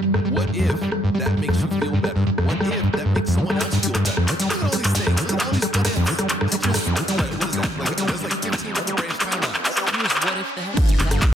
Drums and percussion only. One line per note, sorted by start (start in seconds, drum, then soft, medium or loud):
0.02 closed hi-hat medium
0.14 cross-stick medium
0.14 snare soft
0.25 closed hi-hat medium
0.25 open hi-hat loud
0.36 cross-stick medium
0.36 closed hi-hat soft
0.47 closed hi-hat medium
0.69 cross-stick medium
0.69 closed hi-hat medium
0.69 open hi-hat loud
0.82 snare medium
0.91 cross-stick medium
0.91 closed hi-hat medium
1.15 closed hi-hat medium
1.15 open hi-hat loud
1.25 cross-stick medium
1.25 closed hi-hat soft
1.37 closed hi-hat medium
1.49 cross-stick medium
1.59 closed hi-hat medium
1.59 open hi-hat loud
1.81 cross-stick medium
1.81 closed hi-hat medium
1.93 snare soft
2.04 cross-stick medium
2.04 closed hi-hat medium
2.04 open hi-hat loud
2.16 closed hi-hat soft
2.27 closed hi-hat medium
2.38 cross-stick medium
2.38 closed hi-hat soft
2.49 snare loud
2.49 closed hi-hat medium
2.49 open hi-hat loud
2.60 cross-stick medium
2.71 snare medium
2.71 closed hi-hat medium
2.93 cross-stick medium
2.93 closed hi-hat medium
2.93 open hi-hat loud
3.16 cross-stick medium
3.16 closed hi-hat medium
3.38 closed hi-hat medium
3.38 open hi-hat loud
3.50 cross-stick medium
3.50 snare medium
3.61 cross-stick medium
3.61 clap soft
3.61 closed hi-hat medium
3.72 snare soft
3.83 closed hi-hat medium
3.83 open hi-hat loud
3.95 cross-stick medium
3.95 clap soft
3.95 closed hi-hat medium
3.95 closed hi-hat soft
4.05 snare loud
4.05 closed hi-hat medium
4.17 cross-stick medium
4.28 clap medium
4.28 closed hi-hat medium
4.28 open hi-hat loud
4.40 snare medium
4.40 closed hi-hat medium
4.50 cross-stick medium
4.50 clap medium
4.50 closed hi-hat medium
4.72 cross-stick medium
4.72 closed hi-hat medium
4.72 open hi-hat loud
4.84 clap soft
4.84 closed hi-hat soft
4.84 closed hi-hat medium
4.95 snare loud
4.95 closed hi-hat medium
5.07 cross-stick medium
5.17 clap medium
5.17 closed hi-hat medium
5.17 open hi-hat loud
5.29 cross-stick medium
5.29 closed hi-hat medium
5.40 clap medium
5.40 closed hi-hat medium
5.52 snare soft
5.62 cross-stick medium
5.62 closed hi-hat medium
5.62 open hi-hat loud
5.74 clap medium
5.74 closed hi-hat medium
5.74 closed hi-hat soft
5.85 cross-stick medium
5.85 snare loud
5.85 closed hi-hat medium
5.96 closed hi-hat soft
6.07 clap medium
6.07 closed hi-hat medium
6.07 open hi-hat loud
6.19 cross-stick medium
6.19 closed hi-hat medium
6.29 clap medium
6.29 closed hi-hat medium
6.41 cross-stick medium
6.52 closed hi-hat medium
6.52 open hi-hat loud
6.63 clap medium
6.63 closed hi-hat medium
6.74 cross-stick medium
6.74 snare loud
6.74 closed hi-hat medium
6.97 cross-stick medium
6.97 clap medium
6.97 closed hi-hat medium
6.97 open hi-hat loud
7.08 snare medium
7.08 closed hi-hat medium
7.19 kick loud
7.19 clap medium
7.19 closed hi-hat medium
7.19 closed hi-hat loud
7.30 snare soft
7.41 clap medium
7.41 closed hi-hat medium
7.41 open hi-hat loud
7.52 closed hi-hat soft
7.52 closed hi-hat medium
7.63 kick loud
7.63 snare loud
7.63 clap medium
7.63 closed hi-hat medium
7.86 clap medium
7.86 closed hi-hat medium
7.86 open hi-hat loud
7.98 snare medium
7.98 closed hi-hat medium
8.08 kick loud
8.08 clap medium
8.08 closed hi-hat medium
8.31 clap medium
8.31 closed hi-hat medium
8.31 open hi-hat loud
8.42 closed hi-hat soft
8.42 closed hi-hat medium
8.53 kick loud
8.53 snare loud
8.53 clap medium
8.53 closed hi-hat medium
8.75 clap medium
8.75 closed hi-hat medium
8.75 open hi-hat loud
8.87 closed hi-hat medium
8.98 kick loud
8.98 clap medium
8.98 closed hi-hat medium
9.09 snare soft
9.09 clap medium
9.20 clap medium
9.20 closed hi-hat medium
9.20 open hi-hat loud
9.32 clap medium
9.32 closed hi-hat medium
9.32 closed hi-hat soft
9.43 kick loud
9.43 snare loud
9.43 clap loud
9.43 closed hi-hat medium
9.54 clap medium
9.54 closed hi-hat soft
9.65 clap loud
9.65 closed hi-hat medium
9.65 open hi-hat loud
9.77 clap medium
9.77 closed hi-hat medium
9.88 kick loud
9.88 clap loud
9.88 closed hi-hat medium
9.93 clap medium
9.99 clap medium
10.05 clap medium
10.09 clap loud
10.09 closed hi-hat medium
10.09 open hi-hat loud
10.16 clap medium
10.22 clap medium
10.22 closed hi-hat medium
10.27 clap medium
10.77 kick loud
10.77 cross-stick medium
10.77 closed hi-hat medium
10.77 closed hi-hat loud
10.77 crash loud
10.77 ride medium
10.89 snare soft
10.89 closed hi-hat medium
11.00 clap medium
11.00 closed hi-hat medium
11.00 open hi-hat loud
11.11 cross-stick medium
11.11 closed hi-hat medium
11.11 closed hi-hat soft
11.22 kick loud
11.22 snare loud
11.22 clap loud
11.22 closed hi-hat medium